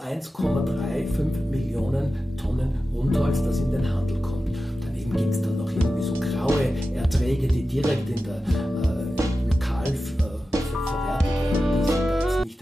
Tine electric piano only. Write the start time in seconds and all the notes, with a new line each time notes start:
0.39 F#3 B3 E4
0.45 A4 D5
3.08 F#3 B3
3.12 E4 A4 D5
5.12 F#3 B3 E4 A4 C#5
5.77 F#3 B3 E4
5.83 A4 D5
8.47 F#3 B3 E4
8.53 A4 D5
10.75 B5 D6
10.86 G5 B5
11.08 E5 G5
11.51 F#3 B3 E4 A4 D5